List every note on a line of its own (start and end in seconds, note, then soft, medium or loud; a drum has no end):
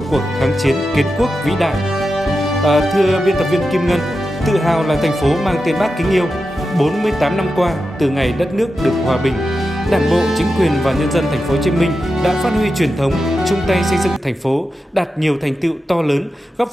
0.00 0.15 F2 medium
0.00 0.15 C3 medium
0.00 0.15 A3 medium
0.00 0.15 F4 medium
0.00 0.13 A4 medium
0.00 0.15 A4 medium
0.00 0.15 F5 medium
0.00 0.15 A5 medium
0.00 1.17 A5 medium
0.11 0.21 G1 loud
0.11 2.26 G2 medium
0.11 0.21 G2 loud
0.11 0.63 B3 loud
0.11 0.38 G4 medium
0.11 0.67 B4 loud
0.11 0.62 B4 loud
0.11 0.63 B4 loud
0.11 4.37 D5 loud
0.11 4.37 D5 medium
0.11 concert bass drum medium
0.11 snare medium
0.11 crash soft
0.26 1.31 G3 medium
0.40 0.48 G1 medium
0.40 0.48 G2 medium
0.40 0.48 B3 medium
0.40 snare medium
0.53 snare medium
0.65 0.75 G1 medium
0.65 0.75 G2 medium
0.65 0.75 D4 medium
0.65 0.94 E4 loud
0.65 0.93 E5 loud
0.65 0.92 E5 loud
0.65 0.93 E5 loud
0.65 1.71 D6 medium
0.65 concert bass drum medium
0.65 snare medium
0.79 1.04 D5 medium
0.92 1.01 G1 loud
0.92 1.01 G2 loud
0.92 1.20 D4 loud
0.92 1.58 G4 medium
0.92 1.18 G4 medium
0.92 1.00 D5 medium
0.92 1.19 D5 medium
0.92 1.20 D5 medium
1.06 snare medium
1.18 3.32 D3 medium
1.18 1.45 B3 loud
1.18 1.26 B4 loud
1.18 1.46 B4 medium
1.18 1.46 B4 loud
1.18 4.14 G5 medium
1.18 concert bass drum medium
1.33 2.38 G3 medium
1.44 1.55 G1 medium
1.44 1.55 G2 medium
1.44 1.57 A3 loud
1.44 1.55 D4 medium
1.44 1.72 A4 medium
1.44 1.73 A4 medium
1.44 1.59 A4 medium
1.44 1.55 A4 medium
1.44 snare medium
1.59 1.99 G4 medium
1.72 1.81 G1 loud
1.72 1.82 G2 loud
1.72 2.26 G3 loud
1.72 2.25 G4 loud
1.72 2.25 G4 medium
1.72 2.25 G4 loud
1.72 2.27 G4 loud
1.72 1.98 G4 medium
1.72 2.78 D6 medium
1.72 concert bass drum medium
1.72 snare medium
2.00 2.08 G1 medium
2.00 2.08 G2 medium
2.00 2.08 B3 medium
2.00 snare medium
2.25 2.34 G1 loud
2.25 4.43 G2 medium
2.25 2.35 G2 loud
2.25 2.80 D4 loud
2.25 2.51 G4 loud
2.25 2.78 D5 loud
2.25 2.79 D5 loud
2.25 2.81 D5 loud
2.25 concert bass drum medium
2.25 snare medium
2.39 3.46 G3 medium
2.52 2.61 G1 medium
2.52 2.62 G2 medium
2.52 2.60 B3 medium
2.79 2.87 G1 medium
2.79 2.88 G2 medium
2.79 2.88 D4 medium
2.79 3.07 G4 loud
2.79 3.08 G5 loud
2.79 3.06 G5 loud
2.79 2.92 G5 loud
2.79 3.07 G5 loud
2.79 3.86 D6 medium
2.79 concert bass drum medium
2.79 snare medium
3.05 3.14 G1 medium
3.05 3.15 G2 loud
3.05 3.32 F#4 loud
3.05 3.31 G4 loud
3.05 3.33 F#5 loud
3.05 3.34 F#5 loud
3.05 3.16 F#5 loud
3.05 snare medium
3.33 4.40 D3 medium
3.33 3.60 D4 loud
3.33 3.60 D5 loud
3.33 concert bass drum medium
3.47 4.43 G3 medium
3.59 3.68 G1 medium
3.59 3.69 G2 medium
3.59 3.86 C4 loud
3.59 3.68 D4 medium
3.59 3.86 C5 medium
3.59 3.89 C5 medium
3.59 3.69 C5 medium
3.59 3.87 C5 medium
3.59 snare medium
3.74 4.13 G4 medium
3.86 3.95 G1 loud
3.86 3.96 G2 loud
3.86 4.13 B3 loud
3.86 4.12 G4 loud
3.86 4.14 B4 loud
3.86 4.13 B4 loud
3.86 3.96 B4 loud
3.86 4.14 B4 loud
3.86 concert bass drum medium
3.86 snare medium
4.01 4.27 D5 medium
4.13 4.22 G1 medium
4.13 4.22 G2 medium
4.13 4.41 G3 loud
4.13 4.22 B3 medium
4.13 4.41 G4 medium
4.13 4.26 G4 medium
4.13 4.43 G4 medium
4.13 4.41 G4 loud
4.13 4.41 G4 medium
4.39 4.49 D2 medium
4.39 4.49 D2 loud
4.39 6.56 D3 medium
4.39 4.94 A3 loud
4.39 4.65 F#4 medium
4.39 4.93 A4 medium
4.39 4.94 A4 medium
4.39 4.94 A4 loud
4.39 8.53 D5 medium
4.39 8.46 D5 loud
4.39 8.46 F#5 medium
4.39 concert bass drum medium
4.39 snare medium
4.54 5.62 D4 medium
4.67 4.75 D2 medium
4.67 4.77 D2 medium
4.67 4.76 A3 medium
4.67 snare medium
4.80 5.07 D6 medium
4.80 snare medium
4.92 5.02 D2 medium
4.92 5.04 D2 medium
4.92 5.20 D4 loud
4.92 5.04 D4 medium
4.92 5.21 D5 loud
4.92 5.22 D5 medium
4.92 5.21 D5 medium
4.92 6.02 F#5 medium
4.92 concert bass drum medium
4.92 snare medium
4.97 5.23 D5 medium
5.08 5.89 D6 medium
5.19 5.29 D2 medium
5.19 5.30 D2 medium
5.19 5.47 C4 loud
5.19 5.49 C5 medium
5.19 5.48 C5 medium
5.19 5.50 C5 medium
5.19 5.48 C5 medium
5.23 5.48 F#4 medium
5.34 5.75 F#4 medium
5.34 snare medium
5.46 7.67 F#3 medium
5.46 6.01 B3 loud
5.46 6.03 B4 medium
5.46 6.02 B4 medium
5.46 6.03 B4 medium
5.46 6.03 B4 loud
5.46 concert bass drum medium
5.64 6.71 D4 medium
5.75 5.83 D2 medium
5.75 5.84 D2 medium
5.75 5.84 D4 medium
5.75 6.42 F#4 medium
5.75 snare medium
6.02 6.11 D2 medium
6.02 6.11 D2 loud
6.02 6.29 A3 loud
6.02 6.28 F#4 medium
6.02 6.30 A4 medium
6.02 6.29 A4 medium
6.02 6.30 A4 medium
6.02 6.12 A4 medium
6.02 7.11 F#5 medium
6.02 concert bass drum medium
6.02 snare medium
6.17 6.98 D6 medium
6.29 6.38 D2 medium
6.29 6.39 D2 medium
6.29 6.42 G3 medium
6.29 6.39 A3 medium
6.29 6.56 G4 medium
6.29 6.55 G4 medium
6.29 6.57 G4 medium
6.29 snare medium
6.43 6.85 F#4 medium
6.56 6.66 D2 medium
6.56 8.80 D3 medium
6.56 8.18 A3 loud
6.56 6.83 F#4 medium
6.56 8.18 A4 medium
6.56 8.19 A4 medium
6.56 8.20 A4 medium
6.56 concert bass drum medium
6.56 snare medium
6.72 7.81 D4 medium
6.85 6.93 D2 medium
6.85 6.93 A3 medium
6.85 7.53 F#4 medium
6.99 7.25 D6 medium
7.11 7.63 D2 medium
7.11 7.20 D2 medium
7.11 7.21 D4 medium
7.11 concert bass drum medium
7.11 snare medium
7.26 8.08 D6 medium
7.40 7.48 D2 medium
7.40 7.66 F#4 medium
7.55 7.95 F#4 medium
7.67 7.94 G2 loud
7.67 8.80 F#3 medium
7.67 concert bass drum medium
7.67 snare medium
7.82 8.80 D4 medium
7.94 8.03 D2 medium
7.94 8.22 F#2 medium
7.94 8.03 D4 medium
7.94 8.63 F#4 medium
8.10 8.36 D6 medium
8.22 8.50 D2 medium
8.22 8.31 D2 medium
8.22 8.48 F#4 medium
8.22 8.80 F#5 medium
8.22 concert bass drum medium
8.22 snare medium
8.37 8.80 D6 medium
8.50 8.77 C2 medium
8.50 8.58 D2 medium
8.50 8.59 A3 medium
8.50 8.80 D5 medium
8.64 8.80 F#4 medium
8.77 9.25 E2 medium
8.77 9.03 E3 loud
8.77 10.97 E3 medium
8.77 9.03 G3 medium
8.77 9.02 E4 loud
8.77 8.86 E4 medium
8.77 8.86 G4 medium
8.77 9.03 E5 loud
8.77 8.90 E5 medium
8.77 9.03 E5 medium
8.77 concert bass drum medium
8.77 snare medium
8.77 crash medium
8.91 9.99 G3 medium
8.91 snare medium
9.04 9.13 F#3 loud
9.04 9.31 A3 medium
9.04 9.13 E4 medium
9.04 9.17 F#4 loud
9.04 9.13 G4 medium
9.04 10.13 B4 medium
9.04 9.31 F#5 loud
9.04 9.32 F#5 loud
9.04 9.31 F#5 loud
9.04 9.32 F#5 medium
9.04 snare medium
9.20 9.73 G4 medium
9.30 9.79 E2 medium
9.30 9.85 G3 medium
9.30 9.85 B3 loud
9.30 9.40 E4 medium
9.30 9.84 G4 loud
9.30 9.40 G4 medium
9.30 9.86 G5 loud
9.30 9.85 G5 loud
9.30 9.86 G5 loud
9.30 9.85 G5 loud
9.30 concert bass drum medium
9.46 10.53 B5 medium
9.59 9.68 E4 medium
9.59 9.68 G4 medium
9.59 snare medium
9.85 10.34 E2 loud
9.85 10.66 A3 loud
9.85 10.66 C4 loud
9.85 9.95 E4 medium
9.85 10.97 E4 medium
9.85 9.95 G4 medium
9.85 10.67 A4 loud
9.85 10.65 A5 loud
9.85 10.66 A5 loud
9.85 concert bass drum medium
9.85 snare medium
10.00 10.97 G3 medium
10.13 10.21 E4 medium
10.13 10.22 G4 medium
10.13 snare medium
10.40 10.88 E2 medium
10.40 10.49 E4 medium
10.40 10.48 G4 medium
10.40 concert bass drum medium
10.40 snare medium
10.54 10.97 B5 medium
10.66 10.94 G3 loud
10.66 10.94 B3 medium
10.66 10.76 E4 medium
10.66 10.94 G4 loud
10.66 10.76 G4 medium
10.66 10.94 G5 medium
10.66 10.94 G5 loud
10.66 10.95 G5 loud
10.93 11.42 D2 medium
10.93 13.12 D3 medium
10.93 11.75 D3 loud
10.93 11.75 F#3 loud
10.93 11.03 A3 medium
10.93 11.74 D4 loud
10.93 11.03 F#4 medium
10.93 11.75 D5 loud
10.93 11.73 D5 medium
10.93 11.73 D5 loud
10.93 11.75 D5 loud
10.93 concert bass drum medium
10.93 snare medium
11.08 12.14 A3 medium
11.21 11.29 A3 medium
11.21 11.29 F#4 medium
11.21 snare medium
11.35 11.87 A4 medium
11.35 snare medium
11.48 11.96 D2 loud
11.48 11.57 A3 medium
11.48 11.56 F#4 medium
11.48 concert bass drum medium
11.48 snare medium
11.62 12.68 D6 medium
11.74 11.84 E3 medium
11.74 12.02 G3 medium
11.74 11.83 A3 medium
11.74 11.87 E4 loud
11.74 11.82 F#4 medium
11.74 11.83 E5 loud
11.74 12.02 E5 medium
11.74 12.04 E5 loud
11.74 11.85 E5 medium
11.74 12.55 F#5 medium
11.74 snare medium
11.89 12.41 A4 medium
11.89 snare medium
12.01 12.50 D2 medium
12.01 12.82 F#3 loud
12.01 12.09 A3 medium
12.01 12.82 A3 loud
12.01 13.12 D4 medium
12.01 12.09 F#4 medium
12.01 12.82 F#4 loud
12.01 12.83 F#5 loud
12.01 12.82 F#5 loud
12.01 concert bass drum medium
12.01 snare medium
12.16 snare medium
12.28 12.36 A3 medium
12.28 12.36 F#4 medium
12.28 13.12 D5 medium
12.28 snare medium
12.43 12.96 A4 medium
12.55 13.04 D2 loud
12.55 12.63 A3 medium
12.55 12.64 F#4 medium
12.55 concert bass drum medium
12.55 snare medium
12.69 13.12 D6 medium
12.83 12.92 A3 medium
12.83 12.92 F#4 medium
12.83 13.13 F#5 medium
12.83 snare medium
12.98 13.13 A4 medium
13.09 13.57 E2 loud
13.09 14.16 E3 loud
13.09 13.36 E3 loud
13.09 13.35 G3 loud
13.09 13.19 G3 medium
13.09 13.35 E4 loud
13.09 13.19 G4 medium
13.09 13.22 E5 loud
13.09 13.35 E5 loud
13.09 13.19 E5 loud
13.09 concert bass drum medium
13.09 snare medium
13.09 crash soft
13.24 snare medium
13.37 13.46 F#3 loud
13.37 13.46 G3 medium
13.37 13.64 A3 loud
13.37 13.50 F#4 loud
13.37 13.45 G4 medium
13.37 13.63 F#5 loud
13.37 13.64 F#5 loud
13.37 13.65 F#5 loud
13.37 snare medium
13.50 14.03 E5 medium
13.63 14.11 E2 loud
13.63 14.16 G3 loud
13.63 13.73 G3 medium
13.63 14.16 B3 loud
13.63 14.16 G4 loud
13.63 13.72 G4 medium
13.63 14.16 G5 loud
13.63 13.90 B5 medium
13.63 concert bass drum medium
13.90 13.99 G3 medium
13.90 13.99 G4 medium
13.90 14.16 B5 medium
13.90 snare medium
14.05 14.16 E5 medium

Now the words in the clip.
cuộc kháng chiến kiến quốc vĩ đại. À, thưa biên tập viên Kim Ngân, tự hào là thành phố mang tên bác kính yêu, 48 năm qua từ ngày đất nước được hòa bình, Đảng bộ, chính quyền và nhân dân thành phố Hồ Chí Minh đã phát huy truyền thống, chung tay xây dựng thành phố, đạt nhiều thành tựu to lớn, góp